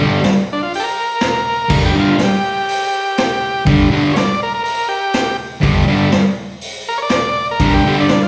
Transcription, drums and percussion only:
0.23 snare loud
0.23 open hi-hat medium
0.73 open hi-hat medium
1.20 snare loud
1.20 open hi-hat medium
1.70 kick loud
1.70 crash loud
2.19 snare loud
2.19 open hi-hat medium
2.68 open hi-hat medium
3.17 snare loud
3.17 open hi-hat medium
3.67 kick loud
3.67 open hi-hat medium
4.16 snare loud
4.16 open hi-hat medium
4.65 open hi-hat soft
5.13 snare loud
5.13 open hi-hat medium
5.63 kick loud
5.63 open hi-hat medium
6.12 snare loud
6.12 open hi-hat medium
6.61 open hi-hat medium
7.09 snare loud
7.09 open hi-hat medium
7.60 kick loud
7.60 open hi-hat medium
8.09 snare loud
8.09 open hi-hat medium

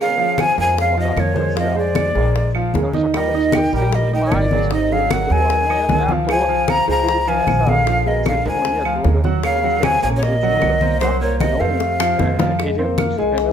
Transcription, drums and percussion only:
0.18 high conga soft
0.38 high bongo medium
0.38 high conga medium
0.38 claves medium
0.57 high bongo soft
0.57 high conga soft
0.77 high bongo medium
0.77 high conga soft
0.97 high conga soft
1.17 high bongo soft
1.17 low bongo medium
1.17 high conga medium
1.17 claves medium
1.36 high bongo soft
1.36 high conga medium
1.56 high bongo medium
1.56 high conga soft
1.75 high conga soft
1.95 high bongo medium
1.95 high conga medium
1.95 claves medium
2.15 high bongo soft
2.35 high bongo medium
2.35 high conga soft
2.55 high conga soft
2.55 claves medium
2.74 high bongo soft
2.74 low bongo medium
2.74 high conga medium
2.93 high bongo soft
2.93 high conga medium
3.13 high bongo medium
3.13 high conga soft
3.13 claves medium
3.33 high conga soft
3.52 high bongo medium
3.52 high conga medium
3.52 claves medium
3.72 high bongo soft
3.72 high conga soft
3.92 high bongo medium
3.92 high conga soft
4.12 high conga soft
4.32 high bongo soft
4.32 low bongo medium
4.32 high conga medium
4.32 claves medium
4.51 high bongo soft
4.51 high conga medium
4.71 high bongo medium
4.91 high conga soft
5.11 high bongo medium
5.11 high conga medium
5.11 claves medium
5.30 high bongo soft
5.50 high bongo medium
5.50 high conga soft
5.69 high conga soft
5.69 claves medium
5.89 high bongo soft
5.89 low bongo medium
5.89 high conga medium
6.08 high bongo soft
6.08 high conga medium
6.29 high bongo medium
6.29 high conga soft
6.29 claves medium
6.49 high conga soft
6.68 high bongo medium
6.68 high conga medium
6.68 claves medium
6.88 high bongo soft
6.88 high conga soft
7.08 high bongo medium
7.08 high conga soft
7.27 high conga soft
7.47 high bongo soft
7.47 low bongo medium
7.47 high conga medium
7.47 claves medium
7.67 high bongo soft
7.67 high conga medium
7.87 high bongo medium
7.87 high conga soft
8.06 high conga soft
8.26 high bongo medium
8.26 high conga medium
8.26 claves medium
8.46 high bongo soft
8.65 high bongo medium
8.65 high conga soft
8.85 high conga soft
8.85 claves medium
9.04 high bongo soft
9.04 low bongo medium
9.04 high conga medium
9.24 high bongo soft
9.24 high conga medium
9.43 high bongo medium
9.43 claves medium
9.64 high conga soft
9.83 high bongo medium
9.83 high conga loud
9.83 claves medium
10.03 high bongo soft
10.03 high conga soft
10.22 high bongo medium
10.22 high conga soft
10.42 high conga soft
10.62 high bongo soft
10.62 low bongo medium
10.62 high conga medium
10.62 claves medium
10.81 high bongo soft
10.81 high conga medium
11.01 high bongo medium
11.01 high conga soft
11.21 high conga soft
11.40 high bongo medium
11.40 high conga loud
11.40 claves medium
11.61 high bongo soft
11.80 high bongo medium
11.80 high conga soft
12.00 high bongo loud
12.00 high conga soft
12.00 claves medium
12.19 low bongo loud
12.19 high conga medium
12.39 low bongo loud
12.39 high conga medium
12.59 high bongo medium
12.59 high conga soft
12.59 claves medium
12.78 high conga soft
12.98 high bongo medium
12.98 high conga medium
12.98 claves medium
13.17 high bongo soft
13.17 high conga soft
13.37 high bongo medium
13.37 high conga soft

